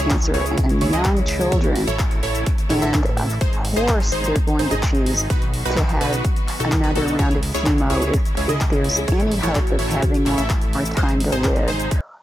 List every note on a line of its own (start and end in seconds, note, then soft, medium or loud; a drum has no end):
0.00 0.32 C#2 loud
0.00 3.37 C#3 medium
0.00 3.37 E3 medium
0.00 1.50 G#3 medium
0.00 0.31 E4 loud
0.00 3.37 E4 medium
0.00 0.31 G#4 medium
0.00 0.31 C#5 loud
0.10 kick loud
0.10 clap loud
0.10 closed hi-hat loud
0.10 cabasa medium
0.22 closed hi-hat soft
0.22 cabasa soft
0.34 0.55 C#2 medium
0.34 0.57 E4 loud
0.34 0.57 G#4 medium
0.34 0.57 C#5 loud
0.34 open hi-hat medium
0.46 closed hi-hat soft
0.46 cabasa medium
0.58 kick loud
0.58 closed hi-hat loud
0.58 cabasa medium
0.69 closed hi-hat soft
0.69 cabasa soft
0.81 0.91 C#2 loud
0.81 0.91 E4 medium
0.81 0.91 G#4 medium
0.81 0.91 C#5 medium
0.81 open hi-hat loud
0.93 1.50 C#2 loud
0.93 1.49 E4 medium
0.93 1.49 G#4 medium
0.93 1.49 D#5 medium
0.93 closed hi-hat soft
0.93 cabasa medium
1.05 kick loud
1.05 clap loud
1.05 closed hi-hat loud
1.05 cabasa medium
1.17 1.24 C#5 medium
1.17 closed hi-hat soft
1.17 cabasa soft
1.28 1.36 C#5 medium
1.28 open hi-hat loud
1.40 1.57 G#4 medium
1.40 cabasa medium
1.52 1.85 A1 loud
1.52 3.39 A3 medium
1.52 1.67 E4 loud
1.52 1.67 A4 medium
1.52 1.67 C#5 loud
1.52 kick loud
1.52 closed hi-hat loud
1.52 cabasa medium
1.64 1.85 F#4 medium
1.64 closed hi-hat soft
1.64 cabasa soft
1.76 open hi-hat loud
1.87 2.21 A1 loud
1.87 2.20 E4 loud
1.87 2.20 A4 medium
1.87 2.20 C#5 loud
1.87 closed hi-hat soft
1.87 cabasa medium
1.99 kick loud
1.99 clap loud
1.99 closed hi-hat medium
1.99 cabasa medium
2.11 closed hi-hat soft
2.11 cabasa soft
2.23 2.44 A1 loud
2.23 2.46 E4 loud
2.23 2.46 A4 medium
2.23 2.46 C#5 loud
2.23 open hi-hat loud
2.35 closed hi-hat soft
2.35 cabasa medium
2.46 kick loud
2.46 closed hi-hat loud
2.46 cabasa medium
2.58 closed hi-hat soft
2.58 cabasa soft
2.70 2.80 A1 loud
2.70 2.80 E4 medium
2.70 2.80 G#4 medium
2.70 2.80 A4 medium
2.70 2.80 C#5 medium
2.70 clap soft
2.70 open hi-hat loud
2.82 3.39 A1 loud
2.82 3.38 E4 medium
2.82 3.38 A4 medium
2.82 3.17 B4 loud
2.82 3.38 E5 medium
2.82 closed hi-hat soft
2.82 cabasa medium
2.94 kick loud
2.94 clap loud
2.94 closed hi-hat medium
2.94 cabasa medium
3.06 closed hi-hat soft
3.06 cabasa soft
3.17 open hi-hat loud
3.30 cabasa medium
3.41 3.74 G#1 loud
3.41 5.28 C3 medium
3.41 7.15 D#3 medium
3.41 5.28 G#3 medium
3.41 3.56 D#4 loud
3.41 5.28 D#4 medium
3.41 3.56 G#4 medium
3.41 3.56 C5 loud
3.41 kick loud
3.41 closed hi-hat medium
3.41 cabasa medium
3.53 closed hi-hat soft
3.53 cabasa soft
3.65 open hi-hat loud
3.76 4.10 G#1 loud
3.76 4.09 D#4 loud
3.76 4.09 G#4 medium
3.76 4.09 C5 loud
3.76 closed hi-hat soft
3.76 cabasa medium
3.88 kick loud
3.88 clap loud
3.88 closed hi-hat medium
3.88 cabasa medium
4.00 closed hi-hat soft
4.00 cabasa soft
4.12 4.33 G#1 loud
4.12 4.35 D#4 loud
4.12 4.35 G#4 medium
4.12 4.35 C5 loud
4.12 open hi-hat loud
4.24 closed hi-hat soft
4.24 cabasa medium
4.36 kick loud
4.36 closed hi-hat medium
4.36 cabasa medium
4.47 closed hi-hat soft
4.47 cabasa soft
4.59 4.69 G#1 loud
4.59 4.69 D#4 medium
4.59 4.69 G#4 medium
4.59 4.69 C5 medium
4.59 open hi-hat loud
4.71 5.28 G#1 loud
4.71 5.27 D#4 medium
4.71 5.27 G#4 medium
4.71 5.27 D#5 medium
4.71 closed hi-hat soft
4.71 cabasa medium
4.83 kick loud
4.83 clap loud
4.83 closed hi-hat medium
4.83 cabasa medium
4.95 closed hi-hat soft
4.95 cabasa soft
5.06 open hi-hat loud
5.19 cabasa medium
5.30 7.17 F#3 medium
5.30 7.17 B3 medium
5.30 5.45 D#4 loud
5.30 7.17 F#4 medium
5.30 5.45 F#4 medium
5.30 5.45 B4 loud
5.30 kick loud
5.30 closed hi-hat medium
5.30 cabasa medium
5.42 closed hi-hat soft
5.42 cabasa soft
5.54 open hi-hat loud
5.65 5.99 B1 loud
5.65 5.98 D#4 loud
5.65 5.98 F#4 medium
5.65 5.98 B4 loud
5.65 closed hi-hat soft
5.65 cabasa medium
5.77 kick loud
5.77 clap loud
5.77 closed hi-hat medium
5.77 cabasa medium
5.89 closed hi-hat soft
5.89 cabasa soft
6.01 6.22 B1 loud
6.01 6.24 D#4 loud
6.01 6.24 F#4 medium
6.01 6.24 B4 loud
6.01 open hi-hat medium
6.13 closed hi-hat soft
6.13 cabasa medium
6.25 kick loud
6.25 closed hi-hat medium
6.25 cabasa medium
6.36 closed hi-hat soft
6.36 cabasa soft
6.48 clap soft
6.48 open hi-hat loud
6.60 6.81 B1 loud
6.60 6.81 D#4 medium
6.60 6.81 F#4 medium
6.60 6.81 A4 medium
6.60 closed hi-hat soft
6.60 cabasa medium
6.72 kick loud
6.72 clap loud
6.72 closed hi-hat medium
6.72 cabasa medium
6.84 6.93 B1 loud
6.84 6.93 D#4 medium
6.84 6.93 F#4 medium
6.84 6.93 B4 medium
6.84 closed hi-hat soft
6.84 cabasa soft
6.95 7.17 B1 loud
6.95 7.16 D#4 medium
6.95 7.16 F#4 medium
6.95 7.16 A4 loud
6.95 7.16 A4 medium
6.95 open hi-hat loud
7.08 cabasa medium
7.19 7.52 C#2 loud
7.19 10.93 C#3 medium
7.19 10.93 E3 medium
7.19 9.06 G#3 medium
7.19 10.93 E4 medium
7.19 7.34 E4 loud
7.19 7.34 G#4 medium
7.19 7.34 C#5 loud
7.19 kick loud
7.19 closed hi-hat medium
7.19 cabasa medium
7.31 closed hi-hat soft
7.31 cabasa soft
7.43 open hi-hat loud
7.54 7.88 C#2 loud
7.54 7.87 E4 loud
7.54 7.87 G#4 medium
7.54 7.87 C#5 loud
7.54 closed hi-hat soft
7.54 cabasa medium
7.66 kick loud
7.66 clap loud
7.66 closed hi-hat medium
7.66 cabasa medium
7.78 closed hi-hat soft
7.78 cabasa soft
7.90 8.11 C#2 loud
7.90 8.13 E4 loud
7.90 8.13 G#4 medium
7.90 8.13 C#5 loud
7.90 open hi-hat medium
8.02 closed hi-hat soft
8.02 cabasa medium
8.14 kick loud
8.14 closed hi-hat medium
8.14 cabasa medium
8.25 closed hi-hat soft
8.25 cabasa soft
8.37 8.47 C#2 loud
8.37 8.47 E4 medium
8.37 8.47 G#4 medium
8.37 8.47 C#5 medium
8.37 open hi-hat loud
8.49 9.06 C#2 loud
8.49 9.05 E4 medium
8.49 9.05 G#4 medium
8.49 9.05 D#5 medium
8.49 closed hi-hat soft
8.49 cabasa medium
8.61 kick loud
8.61 clap loud
8.61 closed hi-hat medium
8.61 cabasa medium
8.73 8.80 C#5 medium
8.73 closed hi-hat soft
8.73 cabasa soft
8.84 8.92 C#5 medium
8.84 open hi-hat loud
8.96 9.13 G#4 medium
8.96 cabasa medium
9.08 9.41 A1 loud
9.08 10.95 A3 medium
9.08 9.23 E4 loud
9.08 9.23 A4 medium
9.08 9.23 C#5 loud
9.08 kick loud
9.08 closed hi-hat medium
9.08 cabasa medium
9.20 closed hi-hat soft
9.20 cabasa soft
9.32 open hi-hat loud
9.43 9.76 A1 loud
9.43 9.76 E4 loud
9.43 9.76 A4 medium
9.43 9.76 C#5 loud
9.43 closed hi-hat soft
9.43 cabasa medium
9.55 9.88 F#4 medium
9.55 kick loud
9.55 clap loud
9.55 closed hi-hat medium
9.55 cabasa medium
9.67 closed hi-hat soft
9.67 cabasa soft
9.79 10.00 A1 loud
9.79 10.02 E4 loud
9.79 10.02 A4 medium
9.79 10.02 C#5 loud
9.79 open hi-hat medium
9.90 9.98 F#4 medium
9.90 closed hi-hat soft
9.90 cabasa medium
10.02 10.10 F#4 medium
10.02 kick loud
10.02 closed hi-hat medium
10.02 cabasa medium
10.14 closed hi-hat soft
10.14 cabasa soft
10.26 10.36 A1 loud
10.26 10.36 E4 medium
10.26 10.36 A4 medium
10.26 10.36 C#5 medium
10.26 clap soft
10.26 open hi-hat loud
10.38 10.95 A1 loud
10.38 10.94 E4 medium
10.38 10.94 A4 medium
10.38 10.94 E5 medium
10.38 closed hi-hat soft
10.38 cabasa medium
10.50 kick loud
10.50 clap loud
10.50 closed hi-hat medium
10.50 cabasa medium
10.61 closed hi-hat soft
10.61 cabasa soft
10.73 open hi-hat medium
10.85 cabasa medium
10.97 12.01 C3 medium
10.97 12.01 D#3 medium
10.97 12.01 G#3 medium
10.97 12.01 D#4 medium
10.97 11.11 D#4 loud
10.97 11.11 G#4 medium
10.97 11.11 C5 loud
10.97 kick loud
10.97 closed hi-hat loud
10.97 cabasa medium
11.09 closed hi-hat soft
11.09 cabasa soft
11.20 open hi-hat loud
11.32 11.65 G#1 loud
11.32 11.65 D#4 loud
11.32 11.65 G#4 medium
11.32 11.65 C5 loud
11.32 closed hi-hat soft
11.32 cabasa medium
11.44 kick loud
11.44 clap loud
11.44 closed hi-hat medium
11.44 cabasa medium
11.56 closed hi-hat soft
11.56 cabasa soft
11.68 11.89 G#1 loud
11.68 11.91 D#4 loud
11.68 11.91 G#4 medium
11.68 11.91 C5 loud
11.68 open hi-hat medium
11.80 closed hi-hat soft
11.80 cabasa medium
11.91 kick loud
11.91 closed hi-hat loud
11.91 cabasa medium